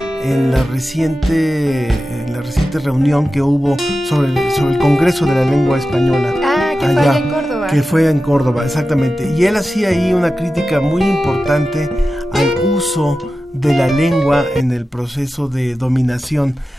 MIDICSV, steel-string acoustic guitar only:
0, 0, Header, 1, 2, 480
1, 0, Start_track
1, 0, Tempo, 666667
1, 407, Time_signature, 4, 2, 24, 8
1, 10515, End_track
2, 0, Start_track
2, 0, Title_t, "Steel-string acoustic guitar"
2, 0, Program_c, 0, 25
2, 0, Note_on_c, 0, 55, 59
2, 0, Note_on_c, 0, 64, 36
2, 0, Note_on_c, 0, 67, 88
2, 222, Note_on_c, 0, 58, 46
2, 367, Note_off_c, 0, 55, 0
2, 404, Note_on_c, 0, 50, 67
2, 405, Note_off_c, 0, 58, 0
2, 407, Note_off_c, 0, 64, 0
2, 411, Note_off_c, 0, 67, 0
2, 411, Note_on_c, 0, 62, 49
2, 704, Note_off_c, 0, 62, 0
2, 713, Note_on_c, 0, 62, 43
2, 850, Note_off_c, 0, 50, 0
2, 895, Note_on_c, 0, 54, 58
2, 1199, Note_on_c, 0, 60, 46
2, 1336, Note_off_c, 0, 54, 0
2, 1367, Note_on_c, 0, 45, 57
2, 1372, Note_off_c, 0, 62, 0
2, 1380, Note_on_c, 0, 62, 49
2, 1813, Note_off_c, 0, 45, 0
2, 1860, Note_on_c, 0, 54, 61
2, 2155, Note_off_c, 0, 60, 0
2, 2166, Note_on_c, 0, 60, 44
2, 2300, Note_off_c, 0, 54, 0
2, 2317, Note_off_c, 0, 60, 0
2, 2343, Note_on_c, 0, 43, 68
2, 2623, Note_off_c, 0, 62, 0
2, 2632, Note_on_c, 0, 62, 47
2, 2725, Note_off_c, 0, 62, 0
2, 2725, Note_on_c, 0, 65, 37
2, 2781, Note_off_c, 0, 43, 0
2, 2800, Note_on_c, 0, 55, 55
2, 3140, Note_on_c, 0, 67, 90
2, 3250, Note_off_c, 0, 55, 0
2, 3286, Note_off_c, 0, 65, 0
2, 3288, Note_on_c, 0, 50, 63
2, 3295, Note_on_c, 0, 65, 85
2, 3296, Note_off_c, 0, 67, 0
2, 3453, Note_off_c, 0, 65, 0
2, 3457, Note_on_c, 0, 67, 91
2, 3614, Note_on_c, 0, 65, 83
2, 3615, Note_off_c, 0, 67, 0
2, 3734, Note_off_c, 0, 50, 0
2, 3770, Note_on_c, 0, 55, 56
2, 3773, Note_off_c, 0, 65, 0
2, 3790, Note_on_c, 0, 67, 79
2, 3941, Note_off_c, 0, 67, 0
2, 3943, Note_on_c, 0, 65, 87
2, 4073, Note_on_c, 0, 59, 43
2, 4098, Note_off_c, 0, 65, 0
2, 4107, Note_on_c, 0, 67, 86
2, 4215, Note_off_c, 0, 55, 0
2, 4232, Note_off_c, 0, 59, 0
2, 4244, Note_on_c, 0, 43, 66
2, 4259, Note_off_c, 0, 67, 0
2, 4266, Note_on_c, 0, 65, 80
2, 4415, Note_on_c, 0, 67, 72
2, 4419, Note_off_c, 0, 65, 0
2, 4546, Note_on_c, 0, 59, 41
2, 4573, Note_off_c, 0, 67, 0
2, 4576, Note_on_c, 0, 65, 77
2, 4692, Note_off_c, 0, 43, 0
2, 4726, Note_on_c, 0, 55, 57
2, 4734, Note_off_c, 0, 65, 0
2, 4754, Note_on_c, 0, 67, 70
2, 4903, Note_off_c, 0, 67, 0
2, 4910, Note_on_c, 0, 65, 90
2, 5016, Note_off_c, 0, 59, 0
2, 5025, Note_on_c, 0, 59, 44
2, 5052, Note_off_c, 0, 65, 0
2, 5054, Note_on_c, 0, 62, 91
2, 5173, Note_off_c, 0, 55, 0
2, 5215, Note_on_c, 0, 50, 65
2, 5657, Note_off_c, 0, 50, 0
2, 5694, Note_on_c, 0, 55, 57
2, 5986, Note_off_c, 0, 59, 0
2, 5995, Note_on_c, 0, 59, 45
2, 6137, Note_off_c, 0, 55, 0
2, 6152, Note_off_c, 0, 59, 0
2, 6168, Note_on_c, 0, 48, 71
2, 6172, Note_on_c, 0, 58, 49
2, 6458, Note_off_c, 0, 58, 0
2, 6467, Note_on_c, 0, 58, 45
2, 6492, Note_off_c, 0, 62, 0
2, 6613, Note_off_c, 0, 48, 0
2, 6652, Note_on_c, 0, 55, 64
2, 6941, Note_off_c, 0, 58, 0
2, 6950, Note_on_c, 0, 58, 49
2, 7095, Note_off_c, 0, 55, 0
2, 7132, Note_on_c, 0, 43, 64
2, 7141, Note_on_c, 0, 64, 53
2, 7575, Note_off_c, 0, 43, 0
2, 7612, Note_on_c, 0, 72, 93
2, 7621, Note_on_c, 0, 55, 58
2, 7921, Note_off_c, 0, 72, 0
2, 7924, Note_on_c, 0, 67, 88
2, 8059, Note_off_c, 0, 55, 0
2, 8073, Note_off_c, 0, 64, 0
2, 8089, Note_off_c, 0, 58, 0
2, 8099, Note_on_c, 0, 43, 67
2, 8111, Note_on_c, 0, 65, 48
2, 8246, Note_off_c, 0, 67, 0
2, 8249, Note_on_c, 0, 74, 71
2, 8383, Note_off_c, 0, 65, 0
2, 8391, Note_on_c, 0, 65, 44
2, 8537, Note_off_c, 0, 43, 0
2, 8575, Note_on_c, 0, 59, 60
2, 8869, Note_off_c, 0, 65, 0
2, 8882, Note_on_c, 0, 65, 45
2, 8888, Note_off_c, 0, 74, 0
2, 8892, Note_on_c, 0, 70, 87
2, 9015, Note_off_c, 0, 59, 0
2, 9042, Note_off_c, 0, 70, 0
2, 9045, Note_on_c, 0, 71, 99
2, 9049, Note_on_c, 0, 43, 62
2, 9491, Note_off_c, 0, 43, 0
2, 9525, Note_off_c, 0, 71, 0
2, 9527, Note_on_c, 0, 59, 54
2, 9813, Note_off_c, 0, 65, 0
2, 9822, Note_on_c, 0, 65, 48
2, 9862, Note_on_c, 0, 77, 88
2, 9970, Note_off_c, 0, 59, 0
2, 9983, Note_off_c, 0, 65, 0
2, 9997, Note_on_c, 0, 48, 70
2, 9999, Note_off_c, 0, 77, 0
2, 10002, Note_on_c, 0, 74, 78
2, 10159, Note_off_c, 0, 74, 0
2, 10162, Note_on_c, 0, 73, 70
2, 10307, Note_on_c, 0, 70, 42
2, 10314, Note_off_c, 0, 73, 0
2, 10317, Note_on_c, 0, 72, 79
2, 10445, Note_off_c, 0, 48, 0
2, 10479, Note_off_c, 0, 70, 0
2, 10481, Note_off_c, 0, 72, 0
2, 10481, Note_on_c, 0, 60, 59
2, 10481, Note_on_c, 0, 70, 78
2, 10515, Note_off_c, 0, 60, 0
2, 10515, Note_off_c, 0, 70, 0
2, 10515, End_track
0, 0, End_of_file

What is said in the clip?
en la reciente en la reciente reunión que hubo sobre el, sobre el Congreso de la Lengua Española. Ah, que fue allá en Córdoba. Que fue en Córdoba, exactamente. Y él hacía ahí una crítica muy importante al uso de la lengua en el proceso de dominación.